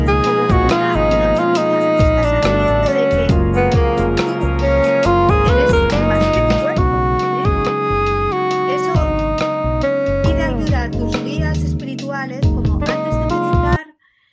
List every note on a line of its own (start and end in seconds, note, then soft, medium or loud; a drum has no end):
0.00 0.19 C#2 medium
0.00 0.43 B2 medium
0.00 0.43 F3 medium
0.00 1.95 F3 medium
0.00 0.43 G#3 medium
0.00 1.95 G#3 medium
0.00 0.44 A#3 medium
0.00 0.44 D#4 loud
0.00 1.95 D#4 medium
0.00 1.95 G#4 medium
0.00 2.40 D#5 medium
0.00 2.40 F5 medium
0.00 2.40 A#5 medium
0.00 2.40 B5 medium
0.06 0.53 G#4 medium
0.06 shaker soft
0.24 cross-stick soft
0.24 closed hi-hat medium
0.49 0.66 A#1 medium
0.49 1.07 B2 medium
0.49 1.07 F3 medium
0.49 1.08 G#3 medium
0.49 1.08 A#3 medium
0.49 1.08 F4 medium
0.49 0.70 F#4 loud
0.49 kick loud
0.49 closed hi-hat soft
0.49 shaker medium
0.69 0.97 F4 medium
0.69 finger snap medium
0.69 cross-stick loud
0.69 closed hi-hat medium
0.69 shaker medium
0.93 1.31 G#1 medium
0.93 1.41 D#4 medium
0.93 shaker soft
1.11 2.42 F3 medium
1.11 2.43 G#3 medium
1.11 2.43 A#3 medium
1.11 2.42 B3 medium
1.11 2.44 D#4 medium
1.11 closed hi-hat medium
1.35 1.59 F4 medium
1.35 closed hi-hat soft
1.35 shaker soft
1.55 2.26 D#4 loud
1.55 closed hi-hat loud
1.55 shaker medium
1.81 shaker soft
1.97 2.37 A#1 loud
1.97 kick medium
1.97 closed hi-hat medium
1.97 shaker soft
2.23 2.89 D4 loud
2.23 closed hi-hat soft
2.23 shaker soft
2.42 2.64 G1 loud
2.42 3.23 D3 medium
2.42 2.85 F#3 medium
2.42 3.23 G3 medium
2.42 2.85 A3 medium
2.42 3.23 A3 medium
2.42 3.24 B3 medium
2.42 2.85 D4 medium
2.42 3.24 F#4 medium
2.42 2.85 A4 medium
2.42 3.29 A4 medium
2.42 3.29 F#5 medium
2.42 3.29 A5 medium
2.42 3.28 B5 medium
2.42 finger snap medium
2.42 cross-stick loud
2.42 closed hi-hat medium
2.42 shaker medium
2.67 2.84 A1 medium
2.67 shaker soft
2.86 3.26 C#4 medium
2.86 closed hi-hat medium
3.11 3.28 E1 medium
3.11 closed hi-hat soft
3.11 shaker medium
3.29 3.67 F#1 loud
3.29 3.91 C#3 loud
3.29 6.30 F3 medium
3.29 3.91 F#3 loud
3.29 3.92 G#3 medium
3.29 6.29 A#3 medium
3.29 3.92 A#3 medium
3.29 6.29 C#4 medium
3.29 3.92 F4 loud
3.29 6.74 G#4 medium
3.29 6.29 A#4 medium
3.29 6.74 F5 medium
3.29 6.74 G#5 medium
3.29 6.74 A#5 medium
3.29 kick loud
3.29 closed hi-hat medium
3.29 shaker medium
3.54 3.73 B3 medium
3.54 shaker soft
3.72 4.14 A#3 medium
3.72 kick loud
3.72 cross-stick soft
3.72 closed hi-hat medium
3.96 4.15 F1 medium
3.96 5.35 C#3 medium
3.96 5.35 F#3 medium
3.96 5.36 G#3 medium
3.96 5.36 A#3 medium
3.96 5.37 F4 medium
3.96 closed hi-hat soft
3.96 shaker medium
4.17 finger snap medium
4.17 cross-stick loud
4.17 closed hi-hat medium
4.17 shaker medium
4.41 4.79 C#2 medium
4.41 shaker soft
4.59 5.07 C#4 medium
4.59 open hi-hat soft
4.83 cross-stick soft
4.83 closed hi-hat soft
4.83 shaker medium
5.03 5.25 F#1 loud
5.03 5.31 F4 loud
5.03 closed hi-hat loud
5.03 shaker medium
5.28 5.45 G#1 medium
5.28 5.51 G#4 loud
5.28 kick medium
5.28 shaker soft
5.45 6.67 C#3 medium
5.45 6.67 F#3 medium
5.45 6.68 G#3 medium
5.45 6.68 A#3 medium
5.45 kick loud
5.45 closed hi-hat medium
5.45 shaker soft
5.49 6.69 F4 medium
5.49 5.72 B4 loud
5.69 5.87 F1 medium
5.69 5.90 A#4 loud
5.69 kick medium
5.69 closed hi-hat soft
5.69 shaker soft
5.90 6.28 F#1 medium
5.90 6.80 D#4 medium
5.90 finger snap medium
5.90 snare medium
5.90 closed hi-hat medium
5.90 shaker medium
6.14 shaker soft
6.21 snare medium
6.33 6.56 A#1 medium
6.33 closed hi-hat medium
6.50 snare loud
6.58 closed hi-hat soft
6.58 shaker medium
6.76 7.15 B1 medium
6.76 7.39 C#3 medium
6.76 7.39 F#3 medium
6.76 7.40 G#3 medium
6.76 7.40 B3 medium
6.76 7.46 F#4 medium
6.76 kick medium
6.76 closed hi-hat medium
6.80 7.40 D#4 medium
7.19 cross-stick soft
7.19 closed hi-hat medium
7.45 7.62 G#1 medium
7.45 8.83 C#3 medium
7.45 8.84 F#3 medium
7.45 8.84 G#3 medium
7.45 8.84 B3 medium
7.45 7.52 C#4 medium
7.45 8.34 G#4 loud
7.45 kick medium
7.45 closed hi-hat soft
7.54 8.88 D#4 medium
7.64 muted fingered electric bass stroke soft
7.64 cross-stick medium
7.64 closed hi-hat medium
7.90 8.26 F#1 medium
8.06 closed hi-hat soft
8.32 8.98 F#4 medium
8.32 closed hi-hat soft
8.51 closed hi-hat medium
8.94 9.32 G#1 medium
8.94 10.15 C#3 medium
8.94 10.15 F#3 soft
8.94 10.16 G#3 soft
8.94 10.16 B3 soft
8.94 9.03 D4 soft
8.94 9.39 D#4 medium
8.94 kick medium
8.94 closed hi-hat medium
9.04 10.20 D#4 soft
9.19 closed hi-hat soft
9.38 9.80 D#4 medium
9.38 muted fingered electric bass stroke soft
9.38 cross-stick medium
9.38 closed hi-hat medium
9.64 9.80 B1 medium
9.82 10.65 C#4 medium
9.82 closed hi-hat soft
10.06 10.25 F#1 medium
10.06 closed hi-hat soft
10.24 10.62 G#1 medium
10.24 10.86 C#3 medium
10.24 10.87 F#3 medium
10.24 10.87 G#3 medium
10.24 10.87 A#3 medium
10.24 10.88 D#4 medium
10.24 kick medium
10.24 closed hi-hat medium
10.67 kick medium
10.67 cross-stick soft
10.67 closed hi-hat medium
10.92 11.10 F#1 medium
10.92 12.31 C#3 medium
10.92 12.31 F#3 medium
10.92 12.32 G#3 medium
10.92 12.32 A#3 medium
10.92 11.00 C#4 medium
10.92 closed hi-hat soft
11.02 12.36 D#4 medium
11.12 muted fingered electric bass stroke soft
11.12 cross-stick loud
11.12 closed hi-hat medium
11.38 11.74 D#2 medium
11.54 closed hi-hat soft
11.80 closed hi-hat soft
11.99 closed hi-hat medium
12.41 12.80 F#1 medium
12.41 13.22 C#3 medium
12.41 13.23 F#3 medium
12.41 13.23 G#3 medium
12.41 13.24 A#3 medium
12.41 13.24 D#4 medium
12.41 kick medium
12.41 closed hi-hat soft
12.65 kick medium
12.65 closed hi-hat soft
12.81 12.88 D4 medium
12.86 13.30 D#4 medium
12.86 muted fingered electric bass stroke soft
12.86 cross-stick medium
12.86 closed hi-hat medium
13.12 13.27 A#1 medium
13.29 13.69 C#3 medium
13.29 13.70 F#3 soft
13.29 13.70 G#3 medium
13.29 13.70 A#3 soft
13.29 13.71 D#4 medium
13.29 13.76 F4 medium
13.29 closed hi-hat medium
13.53 13.73 B1 medium
13.53 kick medium
13.53 closed hi-hat soft
13.72 13.76 C#2 medium
13.72 13.76 B2 medium
13.72 kick medium
13.72 closed hi-hat medium